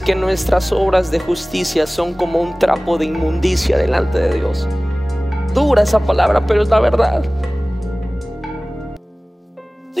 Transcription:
0.00 1.17 A#1 medium
0.00 1.98 D#3 medium
0.00 4.37 D#4 medium
0.00 3.65 F#4 medium
0.00 3.21 C#5 medium
0.00 8.97 F5 medium
0.00 low woodblock medium
0.42 kick loud
0.42 closed hi-hat soft
1.20 1.95 D#1 medium
1.20 cross-stick medium
1.20 closed hi-hat soft
1.59 closed hi-hat soft
1.98 3.17 F#1 loud
1.98 8.21 F#3 medium
1.98 closed hi-hat soft
2.20 low woodblock medium
2.37 8.97 C#4 medium
2.54 8.97 G#4 medium
2.73 8.97 A#4 medium
2.73 cross-stick medium
2.73 closed hi-hat soft
3.15 6.23 C#2 medium
3.15 low woodblock medium
3.54 kick loud
3.54 closed hi-hat soft
4.32 cross-stick medium
4.32 closed hi-hat soft
4.71 closed hi-hat soft
5.10 closed hi-hat medium
5.32 low woodblock medium
5.48 closed hi-hat soft
5.88 cross-stick medium
5.88 closed hi-hat soft
6.26 7.67 C#2 medium
6.26 closed hi-hat soft
6.26 low woodblock medium
6.65 closed hi-hat soft
7.04 closed hi-hat soft
7.43 cross-stick medium
7.43 closed hi-hat medium
7.66 8.18 A#1 medium
7.82 closed hi-hat soft
8.21 8.97 D#1 loud
8.21 8.97 D#3 medium
8.21 closed hi-hat medium
8.42 8.97 D#4 medium
8.42 low woodblock medium

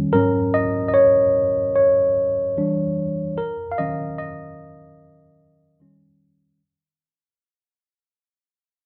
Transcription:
0.00 0.13 D#3 soft
0.00 0.13 G3 soft
0.00 0.13 C#4 medium
0.13 1.30 G#2 medium
0.13 1.31 F#3 soft
0.13 1.31 C#4 medium
0.13 0.50 A#4 medium
0.54 0.87 D#5 medium
0.88 0.93 D#5 medium
0.94 1.74 C#5 medium
1.76 2.92 C#5 medium
2.57 3.33 E3 soft
2.57 3.33 G3 soft
2.57 3.33 D4 medium
3.38 3.69 A#4 medium
3.72 3.77 F5 medium
3.78 5.76 D#3 soft
3.78 5.76 F#3 soft
3.78 5.77 C#4 medium
3.78 4.17 D#5 medium
4.18 5.76 D#5 medium
5.80 6.57 D#3 soft
5.80 6.57 G3 soft
5.80 6.57 C#4 soft

